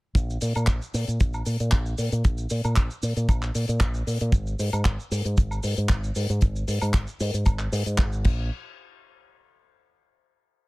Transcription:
0.15 A#1, kick, closed hi-hat, shaker
0.30 shaker
0.41 A#2, open hi-hat, shaker
0.55 A#2, closed hi-hat, high woodblock, shaker
0.67 A#1, kick, clap, closed hi-hat, shaker
0.82 shaker
0.94 A#2, open hi-hat, shaker
1.07 A#2, closed hi-hat, shaker
1.20 A#1, kick, closed hi-hat, shaker
1.33 high woodblock, shaker
1.45 A#2, open hi-hat, shaker
1.60 A#2, closed hi-hat, shaker
1.71 A#1, kick, clap, closed hi-hat, shaker
1.86 shaker
1.98 A#2, open hi-hat, shaker
2.12 A#2, closed hi-hat, shaker
2.24 A#1, kick, closed hi-hat, shaker
2.38 shaker
2.50 A#2, open hi-hat, shaker
2.64 A#2, closed hi-hat, high woodblock, shaker
2.76 A#1, kick, clap, closed hi-hat, shaker
2.91 shaker
3.03 A#2, open hi-hat, shaker
3.17 A#2, closed hi-hat, shaker
3.29 A#1, kick, closed hi-hat, high woodblock, shaker
3.42 clap, shaker
3.55 A#2, open hi-hat, shaker
3.68 A#2, closed hi-hat, shaker
3.80 A#1, kick, clap, closed hi-hat, shaker
3.94 shaker
4.07 A#2, open hi-hat, shaker
4.20 A#2, closed hi-hat, shaker
4.32 G#1, kick, closed hi-hat, shaker
4.47 shaker
4.59 G#2, open hi-hat, shaker
4.73 G#2, closed hi-hat, high woodblock, shaker
4.85 G#1, kick, clap, closed hi-hat, shaker
5.00 shaker
5.11 G#2, open hi-hat, shaker
5.25 G#2, closed hi-hat, shaker
5.37 G#1, kick, closed hi-hat, shaker
5.51 high woodblock, shaker
5.63 G#2, open hi-hat, shaker
5.77 G#2, closed hi-hat, shaker
5.89 G#1, kick, clap, closed hi-hat, shaker
6.04 shaker
6.15 G#2, open hi-hat, shaker
6.29 G#2, closed hi-hat, shaker
6.41 G#1, kick, closed hi-hat, shaker
6.56 shaker
6.68 G#2, open hi-hat, shaker
6.81 G#2, closed hi-hat, high woodblock, shaker
6.94 G#1, kick, clap, closed hi-hat, shaker
7.07 shaker
7.20 G#2, open hi-hat, shaker
7.34 G#2, closed hi-hat, shaker
7.46 G#1, kick, closed hi-hat, high woodblock, shaker
7.59 clap, shaker
7.72 G#2, open hi-hat, shaker
7.86 G#2, closed hi-hat, shaker
7.98 G#1, kick, clap, closed hi-hat, shaker
8.12 shaker
8.24 A#1, kick, crash

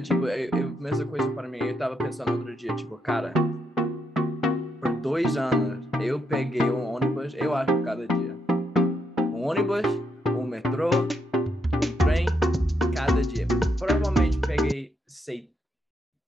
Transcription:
0.11 F3 A#3 C4 D#4 G4
0.52 F3 A#3 C4 D#4 G4
0.92 A#2 C4 D4 F4 G4
1.19 A#2 C4 D4 F4 G4
1.61 A#2 C4 D4 F4 G4
2.00 A#2 C4 D4 F4 G4
2.27 A#2 C4 D4 F4 G4
2.69 A#2 C4 D4 F4 G4
3.08 A#2 C4 D4 F4 G4
3.35 D#3 A#3 C4 F4 F#4
3.77 D#3 A#3 C4 F4 F#4
4.16 D#3 A#3 C4 F4 F#4
4.43 D#3 A#3 C4 F4 F#4
4.85 D#3 A#3 C4 F4 F#4
5.24 C3 A#3 D4 D#4 G4
5.52 C3 A#3 D4 D#4 G4
5.93 C3 A#3 D4 D#4 G4
6.32 C3 A#3 D4 D#4 G4
6.60 C3 A#3 D4 D#4 G4
7.01 C3 A#3 D4 D#4 G4
7.41 C3 A#3 D4 D#4 G4
7.68 F3 A#3 C4 D#4 G4
8.10 F3 A#3 C4 D#4 G4
8.49 F3 A#3 C4 D#4 G4
8.76 F3 A#3 C4 D#4 G4
9.17 F3 A#3 C4 D#4 G4
9.57 A#2 C4 D4 F4 G4
9.84 A#2 C4 D4 F4 G4
10.26 A#2 C4 D4 F4 G4
10.65 A#2 C4 D4 F4 G4
10.91 A#2 C4 D4 F4 G4, snare
11.10 snare
11.33 A#2 C4 D4 F4 G4
11.46 mid tom
11.64 floor tom
11.73 A#2 C4 D4 F4 G4
11.82 snare
12.00 D#2 A#3 C4 F4 F#4, kick, shaker
12.16 shaker
12.27 cross-stick, shaker
12.42 A#3 C4 F4 F#4, cross-stick, shaker
12.54 kick, shaker
12.69 shaker
12.81 A#3 C4 F4 F#4, cross-stick, shaker
12.96 C2, shaker
13.08 A#3 C4 F4 F#4, kick, cross-stick, shaker
13.23 shaker
13.35 A#1, shaker
13.50 A#3 C4 F4 F#4, shaker
13.62 kick, cross-stick, shaker
13.78 shaker
13.89 C2 A#3 D4 D#4 G4, clap, shaker
14.04 shaker
14.16 A#3 D4 D#4 G4, kick, shaker
14.32 shaker
14.43 cross-stick, shaker
14.58 A#3 D4 D#4 G4, cross-stick, shaker
14.70 shaker

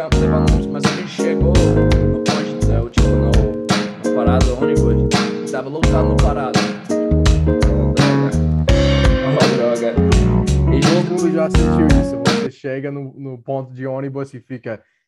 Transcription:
0.12 D#2 G#3 C#4 F#4 A#4, kick, closed hi-hat
0.47 kick, closed hi-hat, shaker
0.83 snare, closed hi-hat
1.18 G#3 C#4 F#4 A#4, shaker
1.41 C#2
1.54 G#1 A#3 D#4 G#4 C5, kick, closed hi-hat
1.76 A#3 D#4 G#4 C5
1.91 kick, shaker
2.26 snare, closed hi-hat
2.61 G#1, shaker
2.97 C#2 A#3 D#4 G#4 B4, kick, closed hi-hat
3.05 C5
3.33 kick, shaker
3.69 snare, closed hi-hat
4.04 A#3 D#4 G#4 C5, shaker
4.27 F2
4.40 kick, closed hi-hat
4.61 A#3 D#4 G#4 A#4
4.76 C2, shaker
5.11 snare, closed hi-hat
5.47 shaker
5.82 C#2 A#3 D#4 G#4 C5, kick, closed hi-hat
6.18 kick, closed hi-hat, shaker
6.54 snare, closed hi-hat
6.89 A#3 D#4 G#4 D#5, shaker
7.11 D#2
7.25 kick, closed hi-hat
7.46 A#3 D#4 G#4 C5
7.61 C#2, kick, shaker
7.97 C#3, snare, closed hi-hat
8.32 D#2, shaker
8.68 C#2 C#4 D#4 F4 C5 C#5, kick, crash
9.04 C4 C5, kick, shaker
9.33 A4
9.39 A#3 A#4, snare, closed hi-hat
9.76 shaker
9.96 F2 G#3 G#4
10.10 A#1 F#3 G#3 D4 F#4, kick, closed hi-hat
10.47 C#2, closed hi-hat, shaker
10.68 E3 E4
10.82 snare, closed hi-hat
11.18 F#3 F#4, shaker
11.54 D#2 F#3 A#3 C#4 F4 A#4, kick, closed hi-hat
11.89 C#4 C#5, kick, closed hi-hat, shaker
12.25 A#3 A#4, snare, closed hi-hat

